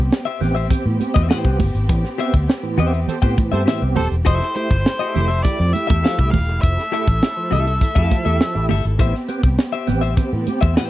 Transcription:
Already playing: string section B3 C4 G4
0.11 snare, muted conga
0.25 clean electric guitar G4 C5 E5, closed hi-hat
0.41 fingered electric bass A1, tonewheel organ B3 C4 G4, snare, open hi-hat, low conga
0.55 clean electric guitar G4 C5 E5, closed hi-hat
0.70 tonewheel organ C4 G4, muted fingered electric bass stroke, kick, closed hi-hat, muted conga, low conga
0.86 fingered electric bass A2, tonewheel organ A2 E3
1.00 tonewheel organ C4 G4, closed hi-hat, high conga
1.14 fingered electric bass E2, clean electric guitar G4 C5 E5, kick, closed hi-hat, high conga
1.29 tonewheel organ A2 E3, clean electric guitar G4 C5 G5, snare, muted conga
1.45 fingered electric bass C2, tonewheel organ B3 C4 G4, kick
1.59 fingered electric bass G1, tonewheel organ C4 G4, kick, open hi-hat, high conga, low conga
1.75 fingered electric bass G#1, closed hi-hat
1.89 fingered electric bass A1, tonewheel organ A2 E3, kick, closed hi-hat, muted conga
2.04 tonewheel organ C4 G4, snare, closed hi-hat
2.18 tonewheel organ B3 C4 G4, clean electric guitar G4 C5 E5, closed hi-hat
2.33 fingered electric bass D2, kick, closed hi-hat
2.48 tonewheel organ C4 G4, snare, muted conga
2.63 tonewheel organ A2 E3, closed hi-hat
2.78 fingered electric bass E2, tonewheel organ B3 C4 G4, clean electric guitar G4 C5 E5, closed hi-hat, low conga
2.94 closed hi-hat
3.08 horn section G4 A4 C5, muted fingered electric bass stroke, closed hi-hat, muted conga, low conga
3.22 fingered electric bass A2, tonewheel organ B3 C4 G4, clean electric guitar G4 C5 G5, kick, closed hi-hat
3.38 tonewheel organ A2 E3, kick, closed hi-hat, muted conga, high conga
3.52 fingered electric bass G2, tonewheel organ B3 C4 G4, horn section G4 A4 C5, clean electric guitar G4 C5 E5, closed hi-hat, high conga
3.66 tonewheel organ A2 E3, clean electric guitar G4 C5 E5, snare
3.81 fingered electric bass C2, tonewheel organ B3 C4 G4, closed hi-hat
3.96 fingered electric bass D#1, tonewheel organ C4 G4, horn section G4 A4 C5, lead electric guitar A4, open hi-hat, high conga, low conga
4.12 fingered electric bass E1, closed hi-hat
4.25 fingered electric bass F1, tonewheel organ F3, string section A3 E4 G4, clean electric guitar G4 A4 E5, lead electric guitar C5, kick, closed hi-hat
4.42 snare
4.56 tonewheel organ A3 E4 G4, lead electric guitar C5, closed hi-hat, muted conga
4.70 fingered electric bass G1, tonewheel organ E4 G4, kick, closed hi-hat
4.85 snare, muted conga
4.99 clean electric guitar G4 A4 E5, closed hi-hat
5.14 fingered electric bass F1, tonewheel organ A3 E4 G4, snare, closed hi-hat, low conga
5.28 clean electric guitar G4 A4 E5, closed hi-hat
5.44 tonewheel organ E4 G4, lead electric guitar D5, muted fingered electric bass stroke, kick, closed hi-hat, muted conga, low conga
5.59 fingered electric bass F2, tonewheel organ F3, closed hi-hat
5.73 tonewheel organ E4 G4, lead electric guitar E5, closed hi-hat, high conga
5.87 fingered electric bass E2, clean electric guitar G4 A4 E5, kick, closed hi-hat, high conga
6.03 tonewheel organ F3, clean electric guitar G4 A4 F5, snare
6.18 fingered electric bass C2, tonewheel organ A3 E4 G4, kick, closed hi-hat
6.31 fingered electric bass D#1, tonewheel organ E4 G4, lead electric guitar F5, kick, open hi-hat, muted conga, high conga, low conga
6.48 fingered electric bass E1, closed hi-hat
6.62 fingered electric bass F1, tonewheel organ F3, string section A4, lead electric guitar E5, kick, closed hi-hat
6.78 tonewheel organ E4 G4, snare, closed hi-hat
6.92 tonewheel organ A3 E4 G4, clean electric guitar G4 A4 E5, closed hi-hat, muted conga
7.07 fingered electric bass A1, kick, closed hi-hat
7.22 tonewheel organ E4 G4, snare
7.37 tonewheel organ F3
7.51 fingered electric bass C2, tonewheel organ A3 E4 G4, clean electric guitar G4 A4 E5, closed hi-hat, muted conga, low conga
7.67 closed hi-hat
7.81 kick, closed hi-hat, low conga
7.95 fingered electric bass F2, tonewheel organ A3 E4 G4, clean electric guitar G4 A4 F5, kick, closed hi-hat
8.11 tonewheel organ F3, kick, closed hi-hat, muted conga, high conga
8.25 fingered electric bass E2, tonewheel organ A3 E4 G4, clean electric guitar G4 A4 E5, closed hi-hat, high conga
8.40 tonewheel organ F3, snare
8.55 fingered electric bass A1, tonewheel organ A3 E4 G4, closed hi-hat
8.69 fingered electric bass G1, tonewheel organ E4 G4, clean electric guitar G4 A4 E5, open hi-hat, high conga, low conga
8.85 fingered electric bass G#1, closed hi-hat
8.99 fingered electric bass A1, tonewheel organ A2 E3, string section B3 C4 G4, clean electric guitar G4 C5 E5, kick, closed hi-hat
9.15 snare
9.28 tonewheel organ B3 C4 G4, closed hi-hat, muted conga
9.43 fingered electric bass C2, tonewheel organ G4, kick, closed hi-hat
9.58 snare, muted conga
9.72 clean electric guitar G4 C5 E5, closed hi-hat
9.87 fingered electric bass A1, tonewheel organ B3 C4 G4, snare, closed hi-hat, muted conga, low conga
10.01 clean electric guitar G4 C5 E5, closed hi-hat
10.17 tonewheel organ C4 G4, muted fingered electric bass stroke, kick, closed hi-hat, low conga
10.32 tonewheel organ A2 E3, fingered electric bass A2
10.46 tonewheel organ C4 G4, closed hi-hat, high conga
10.61 fingered electric bass E2, clean electric guitar G4 C5 E5, kick, closed hi-hat, high conga
10.76 tonewheel organ A2 E3, clean electric guitar G4 C5 G5, snare

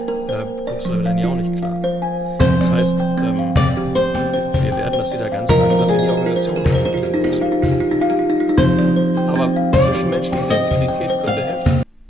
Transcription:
Already playing: kalimba A#3
0.08 kalimba A#4
0.29 kalimba C5
0.67 kalimba D5
0.85 kalimba F3
1.06 kalimba F5
1.24 kalimba F4
1.62 kalimba F5
1.84 kalimba C5
2.02 kalimba G#5
2.40 kalimba F3 C4, nylon-string guitar C5, cajon bass
2.61 kalimba D5, cajon slap
2.79 kalimba C5
3.00 kalimba G5
3.18 kalimba C4
3.38 kalimba F5, cajon slap
3.56 nylon-string guitar D5, kalimba D5, cajon bass
3.77 kalimba G4
3.94 kalimba C5, nylon-string guitar C5, cajon slap
4.15 kalimba G5, cajon slap
4.33 kalimba C5
4.54 kalimba C5, cajon bass
4.72 kalimba G5
4.93 kalimba C5
5.12 kalimba D5
5.32 kalimba F5
5.49 kalimba F3 F4 D#5, nylon-string guitar A#4, cajon bass
5.61 kalimba F5
5.70 kalimba C5, cajon slap
5.79 kalimba C5
5.88 nylon-string guitar G#4, kalimba D5
5.99 kalimba D#5
6.09 kalimba C5
6.17 kalimba G#4
6.26 kalimba F4 A#4
6.36 kalimba C5
6.47 kalimba A#4, cajon slap
6.56 kalimba G#4
6.64 kalimba A#4, cajon bass
6.75 kalimba C5
6.85 kalimba G#4 C5
6.94 kalimba F4
7.03 kalimba G4, cajon slap
7.14 kalimba D#4
7.24 kalimba F4, cajon slap
7.33 kalimba G4
7.41 kalimba F4 F5
7.52 kalimba D#4
7.62 kalimba F4, cajon bass
7.72 kalimba G4
7.80 kalimba F4
7.91 kalimba D#4
8.01 kalimba F4 F5
8.10 kalimba G4
8.19 kalimba F4
8.30 kalimba D#4
8.40 kalimba F4
8.49 kalimba D#4
8.58 kalimba F3 C4, nylon-string guitar C5, cajon bass
8.78 kalimba D5, cajon slap
8.96 kalimba C5
9.17 kalimba G5
9.36 kalimba C4
9.56 kalimba F5, cajon slap
9.73 nylon-string guitar D5, kalimba D5, cajon bass
9.95 kalimba G4
10.12 kalimba C5, cajon slap
10.32 kalimba G5, cajon slap
10.50 kalimba C5, nylon-string guitar D#5
10.71 kalimba C5, cajon bass
10.88 kalimba G5
11.10 kalimba C5
11.26 kalimba D5, nylon-string guitar F5
11.47 kalimba F5
11.66 kalimba A#3, cajon bass

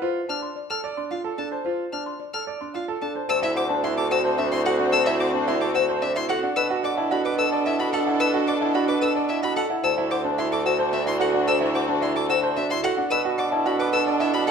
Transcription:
0.02 grand piano F4, marimba C5
0.29 grand piano D4, marimba A5, violin F6
0.42 marimba C6
0.56 marimba D5
0.70 grand piano A4, violin F6
0.84 grand piano D5
0.97 grand piano D4, marimba C6
1.11 grand piano F4, violin F5, marimba F5
1.24 grand piano A4
1.38 grand piano D4, marimba A4, violin A5
1.51 grand piano C5, marimba A5
1.65 grand piano F4, marimba C5
1.92 grand piano D4, marimba A5, violin F6
2.06 marimba C6
2.20 marimba D5
2.33 grand piano A4, violin F6
2.47 grand piano D5
2.61 grand piano D4, marimba C6
2.74 grand piano F4, marimba F5, violin F5
2.88 grand piano A4
3.02 grand piano D4, marimba A4, violin A5
3.15 grand piano C5, marimba A5
3.29 bassoon D2, string section C4 F#4, clarinet F#4, grand piano A4, marimba C5, violin E6
3.43 grand piano E4, violin E5
3.56 grand piano C5, marimba F#5, violin D6
3.69 grand piano D4, marimba A5
3.84 grand piano E4, marimba D5, violin C6
3.97 grand piano A4, violin D6
4.11 grand piano F#4, marimba C5, violin E6
4.24 grand piano C5, marimba A5
4.38 grand piano D4, marimba E5, violin E5
4.51 grand piano E4, violin C6
4.65 grand piano F#4, marimba A4, violin F#5
4.79 grand piano D4, marimba F#5
4.92 grand piano A4, marimba C5, violin E6
5.06 grand piano E4, violin E5
5.20 grand piano C5, marimba F#5, violin D6
5.34 grand piano D4, marimba A5
5.48 grand piano E4, marimba D5, violin C6
5.61 grand piano A4, violin D6
5.74 grand piano F#4, marimba C5, violin E6
5.89 grand piano C5, marimba A5
6.02 grand piano D4, marimba E5, violin E5
6.16 grand piano E4, violin C6
6.29 grand piano F#4, marimba A4, violin F#5
6.43 grand piano D4, marimba F#5
6.56 bassoon B2, clarinet D4, string section D4 A4, marimba B4, grand piano B4, violin E6
6.70 grand piano F#4
6.83 grand piano D5, marimba F#5, violin D6
6.97 grand piano E4, marimba A5
7.10 grand piano F#4, marimba D5, violin B5
7.25 grand piano B4, violin D6
7.38 grand piano A4, marimba B4, violin E6
7.52 grand piano D5, marimba A5
7.66 grand piano E4, violin E5, marimba E5
7.79 grand piano F#4, violin B5
7.93 marimba A4, grand piano A4, violin F#5
8.07 grand piano E4, marimba F#5
8.20 marimba B4, grand piano B4, violin E6
8.34 grand piano F#4
8.47 grand piano D5, marimba F#5, violin D6
8.61 grand piano E4, marimba A5
8.74 grand piano F#4, marimba D5, violin B5
8.88 grand piano B4, violin D6
9.01 grand piano A4, marimba B4, violin E6
9.15 grand piano D5, marimba A5
9.29 grand piano E4, violin E5, marimba E5
9.43 grand piano F#4, violin B5
9.56 marimba A4, grand piano A4, violin F#5
9.70 grand piano E4, marimba F#5
9.83 bassoon D2, string section D4 F#4, clarinet F#4, grand piano A4, marimba C5, violin E6
9.98 grand piano E4
10.11 grand piano C5, marimba F#5, violin D6
10.24 grand piano D4, marimba A5
10.38 grand piano E4, marimba D5, violin C6
10.52 grand piano A4, violin D6
10.65 grand piano F#4, marimba C5, violin E6
10.79 grand piano C5, marimba A5
10.93 grand piano D4, violin E5, marimba E5
11.06 grand piano E4, violin C6
11.20 grand piano F#4, marimba A4, violin F#5
11.34 grand piano D4, marimba F#5
11.47 grand piano A4, marimba C5, violin E6
11.61 grand piano E4
11.75 grand piano C5, marimba F#5, violin D6
11.89 grand piano D4, marimba A5
12.02 grand piano E4, marimba D5, violin C6
12.16 grand piano A4, violin D6
12.29 grand piano F#4, marimba C5, violin E6
12.42 grand piano C5, marimba A5
12.56 grand piano D4, marimba E5, violin E5
12.70 grand piano E4, violin C6
12.83 grand piano F#4, marimba A4, violin F#5
12.97 grand piano D4, marimba F#5
13.11 bassoon B2, clarinet D4, string section D4 A4, marimba B4, grand piano B4, violin E6
13.25 grand piano F#4
13.38 grand piano D5, marimba F#5, violin D6
13.52 grand piano E4, marimba A5
13.65 grand piano F#4, marimba D5, violin B5
13.79 grand piano B4, violin D6
13.93 grand piano A4, marimba B4, violin E6
14.07 grand piano D5, marimba A5
14.20 grand piano E4, violin E5, marimba E5
14.34 grand piano F#4, violin B5
14.47 grand piano A4, violin F#5

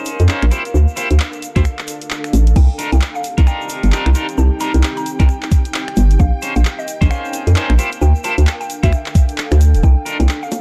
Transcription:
Already playing: clean electric guitar C#4 D#4 G#4 C5, ambient pad A#4 F5
0.05 open hi-hat, shaker
0.19 fm bass F2, closed hi-hat, shaker
0.28 clean electric guitar C#4 D#4 G#4 C5, clap, shaker
0.42 fm bass A#1, finger snap, closed hi-hat
0.51 ambient pad D4, clean electric guitar E4 F4 G4 C5, open hi-hat, shaker
0.65 closed hi-hat, shaker
0.74 fm bass D2, shaker
0.88 ambient pad A4, shaker
0.96 clean electric guitar E4 F4 G4 C5, open hi-hat, shaker
1.10 fm bass D2, closed hi-hat, shaker
1.20 clap, shaker
1.33 closed hi-hat, shaker
1.42 open hi-hat, shaker
1.56 fm bass D2, clean electric guitar E4 F4 G4 C5, finger snap, kick, closed hi-hat, shaker
1.65 finger snap, closed hi-hat, shaker
1.78 clap, shaker
1.88 open hi-hat, shaker
2.02 closed hi-hat, shaker
2.11 clap, shaker
2.24 finger snap, closed hi-hat, shaker
2.33 fm bass A1, open hi-hat, shaker
2.47 closed hi-hat, shaker
2.56 fm bass C2, ambient pad C4, synth pluck G5, string machine G5, kick, crash, shaker
2.70 ambient pad D#4 G4
2.78 clean electric guitar D4 D#4 F4 A#4, open hi-hat, shaker
2.92 fm bass C2, synth pluck G5, closed hi-hat, shaker
3.01 clap, shaker
3.15 synth pluck F5, shaker
3.24 open hi-hat, shaker
3.38 fm bass C2, clean electric guitar D4 D#4 F4 A#4, kick, closed hi-hat, shaker
3.47 synth pluck G5, finger snap, shaker
3.61 shaker
3.69 open hi-hat, shaker
3.83 fm bass G1, closed hi-hat, shaker
3.92 clean electric guitar D4 D#4 F4 A#4, clap, shaker
4.06 fm bass C2, finger snap, closed hi-hat
4.15 clean electric guitar D4 D#4 F4 A#4, open hi-hat, shaker
4.29 closed hi-hat, shaker
4.38 fm bass C2, synth pluck A5, shaker
4.60 clean electric guitar D4 D#4 F4 A#4, synth pluck A#5, open hi-hat, shaker
4.74 fm bass C2, closed hi-hat, shaker
4.83 clap, shaker
4.97 synth pluck A#5, closed hi-hat, shaker
5.06 open hi-hat, shaker
5.19 fm bass C2, clean electric guitar D4 D#4 F4 A#4, synth pluck G5, finger snap, kick, closed hi-hat, shaker
5.29 finger snap, shaker
5.42 clap, shaker
5.51 kick, open hi-hat, shaker
5.65 closed hi-hat, shaker
5.74 clap, shaker
5.88 finger snap, closed hi-hat
5.97 fm bass G1, open hi-hat, shaker
6.10 closed hi-hat, shaker
6.19 fm bass A#1, ambient pad A#4, synth pluck F5, kick, shaker
6.42 clean electric guitar C#4 D#4 G#4 C5, open hi-hat, shaker
6.55 fm bass A#1, ambient pad F5, synth pluck F5, closed hi-hat, shaker
6.65 clap, shaker
6.79 synth pluck D#5, shaker
6.88 open hi-hat, shaker
7.01 fm bass A#1, clean electric guitar C#4 D#4 G#4 C5, kick, closed hi-hat, shaker
7.10 synth pluck F5, finger snap, shaker
7.25 shaker
7.33 open hi-hat, shaker
7.47 fm bass F2, closed hi-hat, shaker
7.55 clean electric guitar C#4 D#4 G#4 C5, clap, shaker
7.70 fm bass A#1, finger snap, closed hi-hat
7.78 ambient pad D4, clean electric guitar E4 F4 G4 C5, open hi-hat, shaker
7.92 closed hi-hat, shaker
8.01 fm bass D2, synth pluck G5, shaker
8.16 ambient pad A4, shaker
8.24 clean electric guitar E4 F4 G4 C5, synth pluck A5, open hi-hat, shaker
8.38 fm bass D2, closed hi-hat, shaker
8.47 clap, shaker
8.61 synth pluck G5, closed hi-hat, shaker
8.70 open hi-hat, shaker
8.83 fm bass D2, clean electric guitar E4 F4 G4 C5, synth pluck E5, finger snap, kick, closed hi-hat, shaker
8.92 finger snap, shaker
9.06 clap, shaker
9.15 kick, open hi-hat, shaker
9.29 closed hi-hat, shaker
9.38 clap, shaker
9.51 fm bass D2, finger snap, closed hi-hat, shaker
9.61 open hi-hat, shaker
9.74 fm bass D1, closed hi-hat, shaker
9.83 fm bass C2, ambient pad C4, string machine F5, synth pluck G5, kick, shaker
9.99 ambient pad D#4
10.05 clean electric guitar D4 D#4 F4 A#4, open hi-hat, shaker
10.13 ambient pad G4
10.20 fm bass C2, synth pluck G5, closed hi-hat, high bongo, shaker
10.29 clap, shaker
10.43 synth pluck F5, shaker
10.52 open hi-hat, high bongo, shaker

